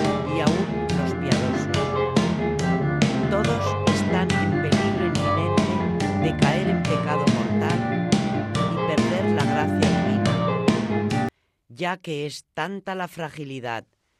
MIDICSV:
0, 0, Header, 1, 4, 480
1, 0, Start_track
1, 0, Tempo, 425834
1, 48, Time_signature, 4, 2, 24, 8
1, 12722, End_track
2, 0, Start_track
2, 0, Title_t, "Clean electric guitar"
2, 0, Program_c, 0, 27
2, 55, Note_on_c, 0, 74, 84
2, 62, Note_on_c, 0, 68, 67
2, 287, Note_off_c, 0, 68, 0
2, 289, Note_off_c, 0, 74, 0
2, 293, Note_on_c, 0, 72, 61
2, 301, Note_on_c, 0, 68, 57
2, 528, Note_off_c, 0, 68, 0
2, 530, Note_off_c, 0, 72, 0
2, 533, Note_on_c, 0, 70, 75
2, 543, Note_on_c, 0, 65, 59
2, 769, Note_off_c, 0, 70, 0
2, 771, Note_off_c, 0, 65, 0
2, 776, Note_on_c, 0, 68, 64
2, 784, Note_on_c, 0, 65, 43
2, 1011, Note_off_c, 0, 68, 0
2, 1012, Note_off_c, 0, 65, 0
2, 1017, Note_on_c, 0, 67, 85
2, 1027, Note_on_c, 0, 60, 62
2, 1245, Note_off_c, 0, 67, 0
2, 1249, Note_on_c, 0, 65, 60
2, 1254, Note_off_c, 0, 60, 0
2, 1259, Note_on_c, 0, 62, 53
2, 1487, Note_off_c, 0, 65, 0
2, 1492, Note_off_c, 0, 62, 0
2, 1497, Note_on_c, 0, 67, 79
2, 1504, Note_on_c, 0, 60, 62
2, 1728, Note_off_c, 0, 67, 0
2, 1733, Note_on_c, 0, 65, 72
2, 1734, Note_off_c, 0, 60, 0
2, 1740, Note_on_c, 0, 62, 59
2, 1968, Note_off_c, 0, 65, 0
2, 1971, Note_on_c, 0, 74, 84
2, 1972, Note_off_c, 0, 62, 0
2, 1980, Note_on_c, 0, 68, 70
2, 2203, Note_off_c, 0, 68, 0
2, 2203, Note_off_c, 0, 74, 0
2, 2207, Note_on_c, 0, 72, 70
2, 2217, Note_on_c, 0, 68, 54
2, 2445, Note_off_c, 0, 72, 0
2, 2446, Note_off_c, 0, 68, 0
2, 2450, Note_on_c, 0, 70, 69
2, 2459, Note_on_c, 0, 65, 56
2, 2678, Note_off_c, 0, 65, 0
2, 2680, Note_off_c, 0, 70, 0
2, 2684, Note_on_c, 0, 68, 61
2, 2692, Note_on_c, 0, 65, 47
2, 2921, Note_off_c, 0, 65, 0
2, 2924, Note_off_c, 0, 68, 0
2, 2925, Note_on_c, 0, 67, 90
2, 2937, Note_on_c, 0, 60, 63
2, 3164, Note_off_c, 0, 67, 0
2, 3170, Note_off_c, 0, 60, 0
2, 3171, Note_on_c, 0, 65, 66
2, 3176, Note_on_c, 0, 62, 52
2, 3401, Note_off_c, 0, 65, 0
2, 3405, Note_on_c, 0, 67, 76
2, 3407, Note_off_c, 0, 62, 0
2, 3412, Note_on_c, 0, 60, 65
2, 3640, Note_off_c, 0, 67, 0
2, 3644, Note_on_c, 0, 65, 75
2, 3647, Note_off_c, 0, 60, 0
2, 3652, Note_on_c, 0, 62, 53
2, 3881, Note_on_c, 0, 74, 86
2, 3883, Note_off_c, 0, 65, 0
2, 3887, Note_off_c, 0, 62, 0
2, 3891, Note_on_c, 0, 71, 67
2, 4122, Note_off_c, 0, 74, 0
2, 4126, Note_on_c, 0, 72, 72
2, 4127, Note_off_c, 0, 71, 0
2, 4133, Note_on_c, 0, 68, 47
2, 4361, Note_off_c, 0, 68, 0
2, 4364, Note_off_c, 0, 72, 0
2, 4365, Note_on_c, 0, 71, 70
2, 4376, Note_on_c, 0, 67, 56
2, 4604, Note_off_c, 0, 71, 0
2, 4609, Note_off_c, 0, 67, 0
2, 4613, Note_on_c, 0, 68, 54
2, 4623, Note_on_c, 0, 65, 42
2, 4847, Note_off_c, 0, 68, 0
2, 4849, Note_off_c, 0, 65, 0
2, 4853, Note_on_c, 0, 67, 87
2, 4860, Note_on_c, 0, 62, 59
2, 5087, Note_off_c, 0, 67, 0
2, 5091, Note_off_c, 0, 62, 0
2, 5095, Note_on_c, 0, 65, 70
2, 5105, Note_on_c, 0, 62, 48
2, 5327, Note_off_c, 0, 62, 0
2, 5328, Note_off_c, 0, 65, 0
2, 5334, Note_on_c, 0, 67, 85
2, 5341, Note_on_c, 0, 62, 63
2, 5567, Note_off_c, 0, 67, 0
2, 5571, Note_off_c, 0, 62, 0
2, 5578, Note_on_c, 0, 65, 75
2, 5587, Note_on_c, 0, 62, 58
2, 5809, Note_off_c, 0, 65, 0
2, 5814, Note_off_c, 0, 62, 0
2, 5816, Note_on_c, 0, 74, 95
2, 5828, Note_on_c, 0, 71, 65
2, 6049, Note_off_c, 0, 74, 0
2, 6054, Note_off_c, 0, 71, 0
2, 6058, Note_on_c, 0, 72, 70
2, 6066, Note_on_c, 0, 68, 52
2, 6288, Note_off_c, 0, 72, 0
2, 6293, Note_off_c, 0, 68, 0
2, 6293, Note_on_c, 0, 71, 78
2, 6302, Note_on_c, 0, 67, 56
2, 6527, Note_off_c, 0, 71, 0
2, 6530, Note_off_c, 0, 67, 0
2, 6535, Note_on_c, 0, 68, 58
2, 6544, Note_on_c, 0, 65, 47
2, 6764, Note_off_c, 0, 68, 0
2, 6768, Note_on_c, 0, 67, 77
2, 6772, Note_off_c, 0, 65, 0
2, 6777, Note_on_c, 0, 62, 60
2, 7005, Note_off_c, 0, 67, 0
2, 7009, Note_off_c, 0, 62, 0
2, 7011, Note_on_c, 0, 65, 58
2, 7021, Note_on_c, 0, 62, 49
2, 7239, Note_off_c, 0, 65, 0
2, 7241, Note_off_c, 0, 62, 0
2, 7244, Note_on_c, 0, 67, 78
2, 7254, Note_on_c, 0, 62, 69
2, 7476, Note_off_c, 0, 62, 0
2, 7476, Note_off_c, 0, 67, 0
2, 7480, Note_on_c, 0, 65, 75
2, 7489, Note_on_c, 0, 62, 56
2, 7720, Note_off_c, 0, 65, 0
2, 7722, Note_on_c, 0, 74, 78
2, 7725, Note_off_c, 0, 62, 0
2, 7731, Note_on_c, 0, 70, 58
2, 7959, Note_off_c, 0, 74, 0
2, 7963, Note_on_c, 0, 72, 73
2, 7966, Note_off_c, 0, 70, 0
2, 7970, Note_on_c, 0, 68, 51
2, 8202, Note_off_c, 0, 68, 0
2, 8202, Note_off_c, 0, 72, 0
2, 8207, Note_on_c, 0, 70, 76
2, 8216, Note_on_c, 0, 65, 57
2, 8442, Note_off_c, 0, 70, 0
2, 8443, Note_off_c, 0, 65, 0
2, 8446, Note_on_c, 0, 68, 56
2, 8457, Note_on_c, 0, 65, 50
2, 8675, Note_off_c, 0, 68, 0
2, 8680, Note_on_c, 0, 67, 75
2, 8687, Note_off_c, 0, 65, 0
2, 8691, Note_on_c, 0, 62, 65
2, 8920, Note_off_c, 0, 62, 0
2, 8920, Note_off_c, 0, 67, 0
2, 8927, Note_on_c, 0, 65, 72
2, 8934, Note_on_c, 0, 62, 55
2, 9158, Note_off_c, 0, 62, 0
2, 9162, Note_off_c, 0, 65, 0
2, 9166, Note_on_c, 0, 67, 89
2, 9172, Note_on_c, 0, 62, 63
2, 9395, Note_off_c, 0, 62, 0
2, 9396, Note_off_c, 0, 67, 0
2, 9400, Note_on_c, 0, 65, 74
2, 9409, Note_on_c, 0, 62, 54
2, 9641, Note_off_c, 0, 65, 0
2, 9645, Note_off_c, 0, 62, 0
2, 9645, Note_on_c, 0, 74, 81
2, 9657, Note_on_c, 0, 70, 69
2, 9881, Note_off_c, 0, 74, 0
2, 9886, Note_on_c, 0, 72, 68
2, 9890, Note_off_c, 0, 70, 0
2, 9896, Note_on_c, 0, 68, 54
2, 10121, Note_off_c, 0, 68, 0
2, 10124, Note_off_c, 0, 72, 0
2, 10125, Note_on_c, 0, 70, 72
2, 10133, Note_on_c, 0, 65, 57
2, 10356, Note_off_c, 0, 65, 0
2, 10360, Note_off_c, 0, 70, 0
2, 10365, Note_on_c, 0, 68, 67
2, 10370, Note_on_c, 0, 65, 45
2, 10603, Note_off_c, 0, 68, 0
2, 10607, Note_off_c, 0, 65, 0
2, 10607, Note_on_c, 0, 67, 81
2, 10617, Note_on_c, 0, 62, 68
2, 10846, Note_off_c, 0, 62, 0
2, 10846, Note_off_c, 0, 67, 0
2, 10851, Note_on_c, 0, 65, 61
2, 10859, Note_on_c, 0, 62, 49
2, 11081, Note_off_c, 0, 62, 0
2, 11082, Note_off_c, 0, 65, 0
2, 11086, Note_on_c, 0, 67, 74
2, 11094, Note_on_c, 0, 62, 63
2, 11323, Note_off_c, 0, 62, 0
2, 11326, Note_off_c, 0, 67, 0
2, 11330, Note_on_c, 0, 65, 72
2, 11337, Note_on_c, 0, 62, 56
2, 11568, Note_off_c, 0, 65, 0
2, 11572, Note_off_c, 0, 62, 0
2, 11574, Note_on_c, 0, 74, 87
2, 11585, Note_on_c, 0, 70, 69
2, 11810, Note_off_c, 0, 74, 0
2, 11815, Note_on_c, 0, 72, 65
2, 11816, Note_off_c, 0, 70, 0
2, 11823, Note_on_c, 0, 68, 54
2, 12046, Note_off_c, 0, 68, 0
2, 12050, Note_on_c, 0, 70, 79
2, 12051, Note_off_c, 0, 72, 0
2, 12057, Note_on_c, 0, 65, 60
2, 12286, Note_off_c, 0, 70, 0
2, 12289, Note_off_c, 0, 65, 0
2, 12290, Note_on_c, 0, 68, 65
2, 12302, Note_on_c, 0, 65, 47
2, 12527, Note_off_c, 0, 68, 0
2, 12531, Note_on_c, 0, 67, 84
2, 12536, Note_off_c, 0, 65, 0
2, 12544, Note_on_c, 0, 62, 65
2, 12722, Note_off_c, 0, 62, 0
2, 12722, Note_off_c, 0, 67, 0
2, 12722, End_track
3, 0, Start_track
3, 0, Title_t, "Fingered electric bass"
3, 0, Program_c, 1, 33
3, 50, Note_on_c, 1, 29, 90
3, 456, Note_off_c, 1, 29, 0
3, 533, Note_on_c, 1, 41, 85
3, 734, Note_off_c, 1, 41, 0
3, 765, Note_on_c, 1, 39, 76
3, 969, Note_off_c, 1, 39, 0
3, 1011, Note_on_c, 1, 41, 83
3, 1212, Note_off_c, 1, 41, 0
3, 1241, Note_on_c, 1, 29, 71
3, 1447, Note_off_c, 1, 29, 0
3, 1483, Note_on_c, 1, 31, 87
3, 1688, Note_off_c, 1, 31, 0
3, 1721, Note_on_c, 1, 31, 76
3, 1926, Note_off_c, 1, 31, 0
3, 1963, Note_on_c, 1, 29, 91
3, 2371, Note_off_c, 1, 29, 0
3, 2441, Note_on_c, 1, 41, 80
3, 2646, Note_off_c, 1, 41, 0
3, 2673, Note_on_c, 1, 39, 85
3, 2881, Note_off_c, 1, 39, 0
3, 2920, Note_on_c, 1, 41, 93
3, 3126, Note_off_c, 1, 41, 0
3, 3153, Note_on_c, 1, 38, 77
3, 3361, Note_off_c, 1, 38, 0
3, 3398, Note_on_c, 1, 36, 82
3, 3604, Note_off_c, 1, 36, 0
3, 3631, Note_on_c, 1, 39, 79
3, 3840, Note_off_c, 1, 39, 0
3, 3882, Note_on_c, 1, 31, 84
3, 4290, Note_off_c, 1, 31, 0
3, 4367, Note_on_c, 1, 43, 89
3, 4569, Note_off_c, 1, 43, 0
3, 4603, Note_on_c, 1, 41, 74
3, 4807, Note_off_c, 1, 41, 0
3, 4849, Note_on_c, 1, 43, 100
3, 5050, Note_off_c, 1, 43, 0
3, 5086, Note_on_c, 1, 31, 80
3, 5288, Note_off_c, 1, 31, 0
3, 5328, Note_on_c, 1, 32, 69
3, 5529, Note_off_c, 1, 32, 0
3, 5567, Note_on_c, 1, 29, 69
3, 5768, Note_off_c, 1, 29, 0
3, 5807, Note_on_c, 1, 31, 86
3, 6212, Note_off_c, 1, 31, 0
3, 6285, Note_on_c, 1, 43, 86
3, 6487, Note_off_c, 1, 43, 0
3, 6524, Note_on_c, 1, 41, 73
3, 6727, Note_off_c, 1, 41, 0
3, 6766, Note_on_c, 1, 43, 90
3, 6968, Note_off_c, 1, 43, 0
3, 7007, Note_on_c, 1, 39, 83
3, 7208, Note_off_c, 1, 39, 0
3, 7243, Note_on_c, 1, 38, 76
3, 7446, Note_off_c, 1, 38, 0
3, 7479, Note_on_c, 1, 41, 74
3, 7684, Note_off_c, 1, 41, 0
3, 7718, Note_on_c, 1, 34, 94
3, 8127, Note_off_c, 1, 34, 0
3, 8198, Note_on_c, 1, 46, 92
3, 8403, Note_off_c, 1, 46, 0
3, 8432, Note_on_c, 1, 44, 86
3, 8640, Note_off_c, 1, 44, 0
3, 8680, Note_on_c, 1, 46, 88
3, 8884, Note_off_c, 1, 46, 0
3, 8913, Note_on_c, 1, 34, 76
3, 9120, Note_off_c, 1, 34, 0
3, 9157, Note_on_c, 1, 36, 89
3, 9363, Note_off_c, 1, 36, 0
3, 9387, Note_on_c, 1, 32, 68
3, 9597, Note_off_c, 1, 32, 0
3, 9637, Note_on_c, 1, 34, 81
3, 10048, Note_off_c, 1, 34, 0
3, 10114, Note_on_c, 1, 46, 86
3, 10322, Note_off_c, 1, 46, 0
3, 10352, Note_on_c, 1, 44, 88
3, 10561, Note_off_c, 1, 44, 0
3, 10600, Note_on_c, 1, 46, 87
3, 10806, Note_off_c, 1, 46, 0
3, 10835, Note_on_c, 1, 43, 84
3, 11043, Note_off_c, 1, 43, 0
3, 11076, Note_on_c, 1, 41, 82
3, 11284, Note_off_c, 1, 41, 0
3, 11315, Note_on_c, 1, 44, 72
3, 11524, Note_off_c, 1, 44, 0
3, 11556, Note_on_c, 1, 34, 91
3, 11969, Note_off_c, 1, 34, 0
3, 12039, Note_on_c, 1, 46, 86
3, 12247, Note_off_c, 1, 46, 0
3, 12287, Note_on_c, 1, 44, 75
3, 12492, Note_off_c, 1, 44, 0
3, 12522, Note_on_c, 1, 46, 93
3, 12722, Note_off_c, 1, 46, 0
3, 12722, End_track
4, 0, Start_track
4, 0, Title_t, "Drums"
4, 52, Note_on_c, 9, 36, 101
4, 54, Note_on_c, 9, 42, 65
4, 165, Note_off_c, 9, 36, 0
4, 166, Note_off_c, 9, 42, 0
4, 527, Note_on_c, 9, 38, 113
4, 528, Note_on_c, 9, 42, 68
4, 532, Note_on_c, 9, 36, 108
4, 640, Note_off_c, 9, 38, 0
4, 641, Note_off_c, 9, 42, 0
4, 645, Note_off_c, 9, 36, 0
4, 1002, Note_on_c, 9, 42, 63
4, 1011, Note_on_c, 9, 36, 85
4, 1115, Note_off_c, 9, 42, 0
4, 1123, Note_off_c, 9, 36, 0
4, 1483, Note_on_c, 9, 42, 82
4, 1485, Note_on_c, 9, 38, 92
4, 1486, Note_on_c, 9, 36, 116
4, 1595, Note_off_c, 9, 42, 0
4, 1597, Note_off_c, 9, 38, 0
4, 1598, Note_off_c, 9, 36, 0
4, 1959, Note_on_c, 9, 42, 52
4, 1963, Note_on_c, 9, 36, 106
4, 2071, Note_off_c, 9, 42, 0
4, 2076, Note_off_c, 9, 36, 0
4, 2441, Note_on_c, 9, 38, 106
4, 2442, Note_on_c, 9, 42, 66
4, 2445, Note_on_c, 9, 36, 99
4, 2553, Note_off_c, 9, 38, 0
4, 2554, Note_off_c, 9, 42, 0
4, 2557, Note_off_c, 9, 36, 0
4, 2918, Note_on_c, 9, 42, 61
4, 2924, Note_on_c, 9, 36, 87
4, 3031, Note_off_c, 9, 42, 0
4, 3036, Note_off_c, 9, 36, 0
4, 3400, Note_on_c, 9, 42, 73
4, 3402, Note_on_c, 9, 36, 102
4, 3402, Note_on_c, 9, 38, 99
4, 3513, Note_off_c, 9, 42, 0
4, 3514, Note_off_c, 9, 36, 0
4, 3515, Note_off_c, 9, 38, 0
4, 3883, Note_on_c, 9, 36, 104
4, 3884, Note_on_c, 9, 42, 63
4, 3996, Note_off_c, 9, 36, 0
4, 3996, Note_off_c, 9, 42, 0
4, 4363, Note_on_c, 9, 38, 102
4, 4364, Note_on_c, 9, 42, 65
4, 4367, Note_on_c, 9, 36, 106
4, 4476, Note_off_c, 9, 38, 0
4, 4477, Note_off_c, 9, 42, 0
4, 4479, Note_off_c, 9, 36, 0
4, 4841, Note_on_c, 9, 42, 59
4, 4848, Note_on_c, 9, 36, 92
4, 4954, Note_off_c, 9, 42, 0
4, 4961, Note_off_c, 9, 36, 0
4, 5320, Note_on_c, 9, 42, 82
4, 5322, Note_on_c, 9, 38, 95
4, 5326, Note_on_c, 9, 36, 106
4, 5433, Note_off_c, 9, 42, 0
4, 5435, Note_off_c, 9, 38, 0
4, 5439, Note_off_c, 9, 36, 0
4, 5809, Note_on_c, 9, 36, 109
4, 5810, Note_on_c, 9, 42, 65
4, 5922, Note_off_c, 9, 36, 0
4, 5923, Note_off_c, 9, 42, 0
4, 6285, Note_on_c, 9, 38, 99
4, 6286, Note_on_c, 9, 42, 69
4, 6289, Note_on_c, 9, 36, 110
4, 6397, Note_off_c, 9, 38, 0
4, 6398, Note_off_c, 9, 42, 0
4, 6402, Note_off_c, 9, 36, 0
4, 6764, Note_on_c, 9, 42, 62
4, 6768, Note_on_c, 9, 36, 81
4, 6876, Note_off_c, 9, 42, 0
4, 6881, Note_off_c, 9, 36, 0
4, 7236, Note_on_c, 9, 42, 78
4, 7238, Note_on_c, 9, 38, 94
4, 7242, Note_on_c, 9, 36, 111
4, 7349, Note_off_c, 9, 42, 0
4, 7351, Note_off_c, 9, 38, 0
4, 7355, Note_off_c, 9, 36, 0
4, 7717, Note_on_c, 9, 42, 62
4, 7721, Note_on_c, 9, 36, 102
4, 7830, Note_off_c, 9, 42, 0
4, 7833, Note_off_c, 9, 36, 0
4, 8195, Note_on_c, 9, 38, 99
4, 8196, Note_on_c, 9, 42, 66
4, 8201, Note_on_c, 9, 36, 115
4, 8308, Note_off_c, 9, 38, 0
4, 8309, Note_off_c, 9, 42, 0
4, 8314, Note_off_c, 9, 36, 0
4, 8672, Note_on_c, 9, 42, 56
4, 8680, Note_on_c, 9, 36, 89
4, 8785, Note_off_c, 9, 42, 0
4, 8793, Note_off_c, 9, 36, 0
4, 9156, Note_on_c, 9, 42, 82
4, 9157, Note_on_c, 9, 36, 116
4, 9158, Note_on_c, 9, 38, 103
4, 9269, Note_off_c, 9, 42, 0
4, 9270, Note_off_c, 9, 36, 0
4, 9271, Note_off_c, 9, 38, 0
4, 9637, Note_on_c, 9, 42, 62
4, 9639, Note_on_c, 9, 36, 99
4, 9750, Note_off_c, 9, 42, 0
4, 9751, Note_off_c, 9, 36, 0
4, 10118, Note_on_c, 9, 38, 104
4, 10119, Note_on_c, 9, 36, 103
4, 10119, Note_on_c, 9, 42, 63
4, 10230, Note_off_c, 9, 38, 0
4, 10231, Note_off_c, 9, 42, 0
4, 10232, Note_off_c, 9, 36, 0
4, 10590, Note_on_c, 9, 42, 61
4, 10600, Note_on_c, 9, 36, 88
4, 10703, Note_off_c, 9, 42, 0
4, 10712, Note_off_c, 9, 36, 0
4, 11073, Note_on_c, 9, 42, 76
4, 11075, Note_on_c, 9, 38, 96
4, 11078, Note_on_c, 9, 36, 113
4, 11185, Note_off_c, 9, 42, 0
4, 11187, Note_off_c, 9, 38, 0
4, 11191, Note_off_c, 9, 36, 0
4, 11560, Note_on_c, 9, 36, 105
4, 11560, Note_on_c, 9, 42, 55
4, 11672, Note_off_c, 9, 42, 0
4, 11673, Note_off_c, 9, 36, 0
4, 12038, Note_on_c, 9, 38, 111
4, 12039, Note_on_c, 9, 42, 64
4, 12043, Note_on_c, 9, 36, 102
4, 12151, Note_off_c, 9, 38, 0
4, 12152, Note_off_c, 9, 42, 0
4, 12156, Note_off_c, 9, 36, 0
4, 12514, Note_on_c, 9, 42, 61
4, 12524, Note_on_c, 9, 36, 82
4, 12627, Note_off_c, 9, 42, 0
4, 12637, Note_off_c, 9, 36, 0
4, 12722, End_track
0, 0, End_of_file